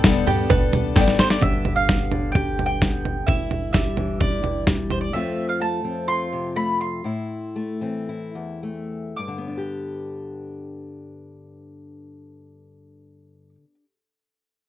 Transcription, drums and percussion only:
0.03 kick loud
0.03 snare loud
0.03 shaker medium
0.26 floor tom medium
0.26 shaker medium
0.38 shaker soft
0.50 kick loud
0.50 floor tom loud
0.50 shaker medium
0.73 floor tom medium
0.73 shaker medium
0.85 shaker soft
0.96 kick loud
0.96 snare medium
0.96 shaker medium
1.08 snare medium
1.19 snare medium
1.19 shaker medium
1.30 snare medium
1.30 shaker soft
1.42 kick medium
1.42 floor tom medium
1.65 floor tom medium
1.89 kick medium
1.89 snare loud
1.89 floor tom medium
2.12 floor tom medium
2.35 kick medium
2.35 floor tom medium
2.59 floor tom medium
2.82 kick loud
2.82 snare loud
2.82 floor tom medium
3.05 floor tom medium
3.28 kick medium
3.28 floor tom medium
3.51 floor tom medium
3.74 kick medium
3.74 snare medium
3.74 floor tom medium
3.97 floor tom medium
4.21 kick medium
4.21 floor tom medium
4.44 floor tom medium
4.67 kick medium
4.67 snare medium
4.67 floor tom medium
4.90 floor tom medium

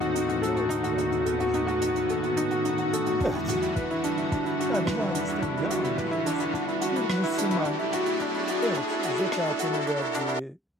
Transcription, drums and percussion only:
0.01 closed hi-hat soft
0.16 closed hi-hat medium
0.29 closed hi-hat soft
0.43 closed hi-hat medium
0.57 closed hi-hat soft
0.70 closed hi-hat medium
0.84 closed hi-hat soft
0.98 closed hi-hat medium
1.12 closed hi-hat soft
1.26 closed hi-hat medium
1.40 closed hi-hat soft
1.54 closed hi-hat medium
1.68 closed hi-hat soft
1.82 closed hi-hat medium
1.96 closed hi-hat soft
2.09 closed hi-hat medium
2.23 closed hi-hat soft
2.37 closed hi-hat medium
2.51 closed hi-hat soft
2.65 closed hi-hat medium
2.78 closed hi-hat soft
2.93 closed hi-hat medium
3.06 closed hi-hat soft
3.20 kick medium
3.20 closed hi-hat medium
3.35 closed hi-hat soft
3.48 closed hi-hat medium
3.48 mid tom medium
3.62 closed hi-hat soft
3.76 kick medium
3.76 closed hi-hat medium
3.90 closed hi-hat soft
4.04 closed hi-hat medium
4.17 closed hi-hat soft
4.32 kick loud
4.32 closed hi-hat medium
4.46 closed hi-hat soft
4.61 closed hi-hat medium
4.74 closed hi-hat soft
4.87 kick loud
4.87 cross-stick medium
4.87 closed hi-hat medium
5.01 closed hi-hat soft
5.15 closed hi-hat medium
5.29 closed hi-hat medium
5.42 kick medium
5.42 closed hi-hat medium
5.57 closed hi-hat soft
5.70 closed hi-hat medium
5.84 closed hi-hat soft
5.98 kick medium
5.98 closed hi-hat medium
5.98 mid tom medium
6.12 closed hi-hat soft
6.26 closed hi-hat medium
6.40 closed hi-hat soft
6.54 kick loud
6.54 closed hi-hat medium
6.68 closed hi-hat soft
6.81 closed hi-hat medium
6.96 closed hi-hat soft
7.09 kick loud
7.09 cross-stick medium
7.09 closed hi-hat medium
7.23 closed hi-hat soft
7.38 closed hi-hat medium
7.51 closed hi-hat soft
7.51 mid tom medium
7.65 kick medium
7.65 closed hi-hat medium
7.79 closed hi-hat soft
7.93 closed hi-hat medium
7.93 mid tom medium
8.06 closed hi-hat soft
8.20 kick medium
8.20 closed hi-hat medium
8.34 closed hi-hat soft
8.48 closed hi-hat medium
8.62 closed hi-hat soft
8.75 kick loud
8.75 closed hi-hat medium
8.89 closed hi-hat soft
9.03 closed hi-hat medium
9.18 closed hi-hat soft
9.32 kick loud
9.32 cross-stick medium
9.32 closed hi-hat medium
9.45 closed hi-hat soft
9.59 closed hi-hat medium
9.74 closed hi-hat soft
9.87 kick medium
9.87 closed hi-hat medium
10.01 closed hi-hat soft
10.14 closed hi-hat medium
10.14 mid tom medium
10.29 closed hi-hat soft

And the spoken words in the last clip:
yükümlü olduklarından başla. Evet. Yani bu hadisten ne anlıyoruz? Bir Müslüman evet zekatını verdiği,